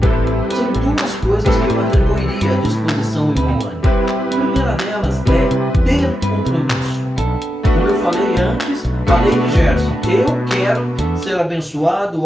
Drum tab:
HH |xxxxxxxxxxxxxxxx|xxxxxxxxxxxxxxxx|xxxxxxxxxxxxxxxx|
CP |----x-------x---|-x--x-------x---|----x-------x---|
BD |o-----o-o-------|o-----o-o-------|o-----o-o-------|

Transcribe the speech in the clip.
São duas coisas que eu atribuiria à disposição e bom ânimo. A primeira delas é ter compromisso. Como eu falei antes, a lei de Gerson. Eu quero ser abençoado,